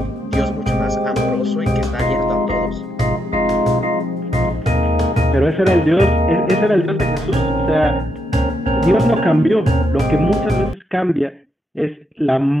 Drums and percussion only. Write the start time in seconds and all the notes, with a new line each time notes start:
0.16 cajon slap
0.33 cajon slap
0.50 cajon slap
0.66 cajon bass
0.83 cajon slap
0.99 cajon slap
1.16 cajon bass, cajon slap
1.33 cajon slap
1.49 cajon slap
1.66 cajon bass
1.83 cajon slap
1.99 cajon bass
2.16 cajon slap
2.33 cajon slap
2.49 cajon slap
2.66 cajon slap
2.82 cajon slap
2.99 cajon bass, cajon slap
3.16 cajon slap
3.33 cajon slap
3.49 cajon slap
3.66 cajon bass
3.99 cajon slap
4.16 cajon slap
4.33 cajon bass
4.49 cajon slap
4.66 cajon bass
4.83 cajon slap
4.99 cajon slap
5.16 cajon bass
5.33 cajon slap
5.49 cajon slap
5.67 cajon slap
5.83 cajon slap
6.00 cajon bass
6.16 cajon slap
6.33 cajon slap
6.50 cajon slap
6.66 cajon slap
6.83 cajon slap
7.00 cajon bass
7.17 cajon slap
7.33 cajon bass
7.50 cajon slap
7.66 cajon slap
7.83 cajon slap
7.99 cajon slap
8.16 cajon slap
8.33 cajon bass, cajon slap
8.50 cajon slap
8.66 cajon slap
8.83 cajon slap
9.00 cajon bass
9.16 cajon slap
9.33 cajon slap
9.50 cajon slap
9.66 cajon bass
9.83 cajon slap
9.99 cajon bass
10.16 cajon slap
10.33 cajon slap
10.50 cajon bass
10.66 cajon slap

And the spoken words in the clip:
Dios mucho más amoroso y que está abierto a todos. Pero ese era el Dios, e-, ese era el Dios de Jesús, o sea, Dios no cambió, lo que muchas veces cambia es la,